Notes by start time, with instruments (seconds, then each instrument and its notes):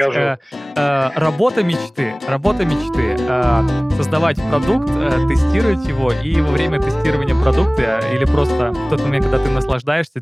0.52 steel-string acoustic guitar B2 F#3 A3 D4 F#4
0.76 steel-string acoustic guitar B2 F#3 A3 D4 F#4
1.01 steel-string acoustic guitar E3 B3 D4 G#4
1.24 steel-string acoustic guitar E3 B3 D4 G#4
1.49 steel-string acoustic guitar A2 E3 G3 C4 E4 A4
1.72 steel-string acoustic guitar A2 E3 G3 C4 E4 A4
1.97 steel-string acoustic guitar D3 A3 C4 F#4 A4
2.20 steel-string acoustic guitar D3 A3 C4 F#4 A4
2.44 upright bass G1, steel-string acoustic guitar D3 F#3 B3 D4 G4, duduk B3
2.60 steel-string acoustic guitar B3 D4 G4, duduk D4
2.69 steel-string acoustic guitar D3 F#3 B3 D4 G4
2.84 duduk E4
2.94 upright bass D2, steel-string acoustic guitar D3 F#3 B3 D4 G4
3.09 duduk F#4
3.17 steel-string acoustic guitar D3 F#3 B3 D4 G4
3.42 upright bass C2, steel-string acoustic guitar C3 G3 B3 E4 G4, duduk E4
3.56 steel-string acoustic guitar B3 E4 G4
3.68 steel-string acoustic guitar C3 G3 B3 E4 G4, duduk D4
3.90 upright bass G2, steel-string acoustic guitar C3 G3 B3 E4 G4
4.15 steel-string acoustic guitar C3 G3 B3 E4 G4
4.37 upright bass A1, steel-string acoustic guitar E3 G3 C4 E4 A4
4.42 duduk A3
4.51 steel-string acoustic guitar C4 E4 A4
4.55 duduk C4
4.62 upright bass A1, steel-string acoustic guitar E3 G3 C4 E4 A4
4.80 duduk D4
4.87 upright bass B1, steel-string acoustic guitar E3 G3 C4 E4 A4
5.04 duduk E4
5.11 upright bass C2, steel-string acoustic guitar E3 G3 C4 E4 A4
5.35 upright bass D2, steel-string acoustic guitar D3 G3 C4 D4 G4
5.39 duduk D4
5.50 steel-string acoustic guitar C4 D4 G4
5.60 steel-string acoustic guitar D3 G3 C4 D4 G4
5.64 duduk C4
5.84 upright bass A1, steel-string acoustic guitar D3 G3 C4 D4 G4
6.09 steel-string acoustic guitar D3 G3 C4 D4 G4
6.31 upright bass D2, steel-string acoustic guitar D3 G3 C4 D4 G4, duduk D4
6.47 steel-string acoustic guitar C4 D4 G4, duduk F#4
6.57 steel-string acoustic guitar D3 G3 C4 D4 G4
6.70 duduk G4
6.79 upright bass A1, steel-string acoustic guitar D3 G3 C4 D4 G4
6.95 duduk A4
7.05 steel-string acoustic guitar D3 G3 C4 D4 G4
7.28 upright bass C#2, steel-string acoustic guitar C#3 E3 A3 C#4 G4, duduk E4
7.42 steel-string acoustic guitar A3 C#4 G4, duduk G4
7.53 steel-string acoustic guitar C#3 E3 A3 C#4 G4
7.66 duduk A4
7.77 upright bass A2, steel-string acoustic guitar C#3 E3 A3 C#4 G4
7.92 duduk C#5
8.01 steel-string acoustic guitar C#3 E3 A3 C#4 G4
8.24 upright bass D2, steel-string acoustic guitar D3 A3 C4 F#4 A4, duduk D4
8.38 steel-string acoustic guitar C4 F#4 A4, duduk F#4
8.49 steel-string acoustic guitar D3 A3 C4 F#4 A4
8.72 upright bass A1, steel-string acoustic guitar D3 A3 C4 F#4 A4, duduk E4
8.88 duduk D4
8.97 steel-string acoustic guitar D3 A3 C4 F#4 A4
9.13 duduk G4
9.20 upright bass G1, steel-string acoustic guitar D3 F#3 B3 D4 G4
9.35 steel-string acoustic guitar B3 D4 G4
9.45 steel-string acoustic guitar D3 F#3 B3 D4 G4
9.69 upright bass D2, steel-string acoustic guitar D3